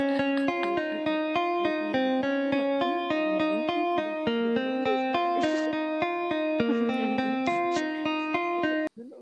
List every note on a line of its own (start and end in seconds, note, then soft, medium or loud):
0.00 0.18 C#4 medium
0.19 0.48 C#4 medium
0.48 0.77 F4 medium
0.77 1.05 D#4 medium
1.06 1.35 D#4 medium
1.36 1.65 F4 medium
1.65 1.94 D#4 medium
1.94 2.23 C4 medium
2.23 2.51 C#4 medium
2.52 2.81 C#4 medium
2.81 3.10 F4 medium
3.10 3.38 D#4 medium
3.40 3.69 D#4 medium
3.69 3.98 F4 medium
3.98 4.27 D#4 medium
4.27 4.56 A#3 medium
4.56 4.84 C4 medium
4.86 5.14 C4 medium
5.14 5.43 F4 medium
5.43 5.72 D#4 medium
5.73 6.02 D#4 medium
6.02 6.31 F4 medium
6.31 6.60 D#4 medium
6.60 6.89 A#3 medium
6.89 7.17 C4 medium
7.18 7.47 C4 medium
7.47 7.76 F4 medium
7.76 8.04 D#4 medium
8.06 8.35 D#4 medium
8.34 8.64 F4 medium
8.63 8.87 D#4 medium